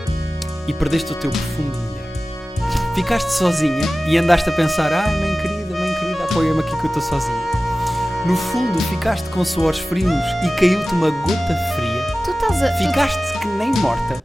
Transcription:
0.05 1.29 D#2 medium
0.05 5.00 F#3 medium
0.05 5.01 D#4 medium
0.05 5.01 C#5 medium
0.05 kick loud
0.05 ride medium
0.49 ride medium
0.90 snare soft
0.90 ride medium
1.31 2.53 A#1 medium
1.31 snare loud
1.31 ride medium
1.74 ride medium
2.15 kick medium
2.15 ride medium
2.56 3.78 A#1 medium
2.56 kick loud
2.56 ride medium
2.62 3.05 A#4 medium
2.98 ride medium
3.03 3.49 C#5 medium
3.40 ride medium
3.47 3.84 D#5 medium
3.80 5.01 D#2 medium
3.80 snare loud
3.80 ride medium
3.86 5.66 D#5 loud
4.22 ride medium
4.63 ride medium
5.05 6.26 D#2 medium
5.05 9.98 F#3 medium
5.05 9.97 D#4 medium
5.05 9.97 C#5 medium
5.05 kick loud
5.05 ride medium
5.46 ride medium
5.72 6.16 D#5 medium
5.87 ride medium
6.14 6.76 C#5 medium
6.29 7.50 A#1 medium
6.29 snare loud
6.29 ride medium
6.71 9.17 A#4 loud
6.71 ride medium
7.11 kick medium
7.11 ride medium
7.53 8.74 A#1 loud
7.53 kick loud
7.53 ride medium
7.95 ride medium
8.36 snare soft
8.36 ride medium
8.78 9.98 D#2 medium
8.78 snare loud
8.78 ride medium
9.18 ride medium
9.60 kick medium
9.60 ride medium
10.01 11.21 A#1 medium
10.01 14.20 G#3 medium
10.01 14.20 C#4 medium
10.01 14.20 A#4 medium
10.01 kick loud
10.01 ride medium
10.06 10.48 F5 loud
10.42 ride medium
10.47 10.85 D#5 medium
10.84 11.33 A#4 medium
10.84 snare soft
10.84 ride medium
11.25 12.45 F2 loud
11.25 snare loud
11.25 ride medium
11.31 11.73 F5 medium
11.67 ride medium
11.71 12.09 D#5 medium
12.08 kick medium
12.08 ride medium
12.14 12.54 A#4 medium
12.49 13.69 F2 medium
12.49 12.96 F5 loud
12.49 kick loud
12.49 ride medium
12.90 ride medium
12.94 13.39 D#5 medium
13.32 snare soft
13.32 ride medium
13.37 13.74 A#4 medium
13.73 14.20 A#1 loud
13.73 14.15 A#4 loud
13.73 snare loud
13.73 ride medium
14.15 ride medium

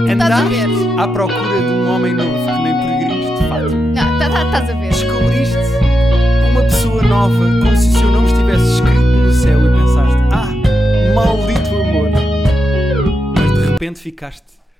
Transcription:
0.00 1.57 A#2 medium
0.06 1.64 A#3 soft
0.38 0.96 D#4 soft
0.38 0.82 G#4 medium
0.67 1.27 F#4 soft
0.82 0.95 F#4 medium
0.97 2.18 D#4 soft
1.27 2.48 F#4 medium
1.27 1.37 B4 medium
1.37 1.43 A#4 medium
1.44 2.22 B4 medium
1.58 3.40 B2 medium
1.89 3.46 B3 soft
2.19 2.78 C#4 soft
2.19 2.50 D#5 medium
2.48 3.09 F#4 soft
2.48 3.05 F#5 medium
2.79 3.46 C#4 soft
3.10 3.46 F#4 soft
3.10 3.66 D#5 medium
3.40 3.97 D#2 medium
3.40 5.21 D#3 medium
3.70 5.51 A#3 soft
4.01 4.87 D#2 medium
4.01 4.58 D#4 soft
4.01 4.57 B4 medium
4.30 4.89 F#4 soft
4.60 5.27 D#4 soft
4.91 5.19 G#1 medium
4.91 5.27 F#4 medium
4.91 5.82 C#5 medium
5.21 5.78 A#1 medium
5.21 7.00 A#2 medium
5.51 7.08 A#3 soft
5.81 6.68 A#1 medium
5.81 6.41 C#4 soft
5.81 6.12 C#5 medium
6.11 6.71 F4 soft
6.11 6.75 C#5 medium
6.43 7.09 C#4 soft
6.72 7.00 G#1 medium
6.72 7.08 F4 medium
6.72 6.81 A#4 medium
7.01 7.59 A#1 medium
7.01 8.82 A#2 medium
7.01 7.65 A#4 medium
7.32 8.89 A#3 soft
7.62 8.49 A#1 medium
7.62 8.22 D#4 soft
7.62 7.73 G#4 medium
7.92 8.53 F#4 soft
7.92 8.86 A#4 medium
8.23 9.43 D#4 soft
8.53 8.81 A#1 medium
8.53 8.89 F#4 medium
8.83 9.40 B1 medium
8.83 10.64 B2 medium
8.83 10.32 B4 medium
9.13 10.70 B3 soft
9.43 10.30 B1 medium
9.43 10.03 C#4 soft
9.74 10.32 F#4 medium
10.04 10.71 C#4 soft
10.33 10.63 F#1 medium
10.33 10.70 F#4 soft
10.63 11.21 G#1 medium
10.63 12.45 G#2 medium
10.63 11.27 C5 medium
10.63 cajon bass medium
10.94 11.84 D#4 soft
11.23 11.53 G#1 medium
11.23 12.13 G#4 medium
11.23 12.17 D#5 medium
11.23 cajon slap soft
11.55 12.42 D#2 medium
11.55 12.77 G#3 medium
11.55 cajon slap medium
11.85 12.51 D#4 soft
11.85 cajon slap soft
12.13 12.77 G#4 medium
12.13 cajon bass medium
12.18 12.48 D#5 medium
12.44 13.02 C#2 medium
12.44 13.78 C#3 medium
12.44 cajon bass medium
12.49 13.03 C#5 medium
12.74 13.65 F#4 soft
12.74 cajon slap soft
13.05 13.37 C#2 medium
13.05 13.78 G#4 medium
13.05 cajon slap soft
13.34 13.78 G#1 medium
13.34 13.78 F#3 medium
13.34 13.78 B4 medium
13.34 cajon slap medium
13.65 13.78 F#4 medium
13.65 cajon slap soft

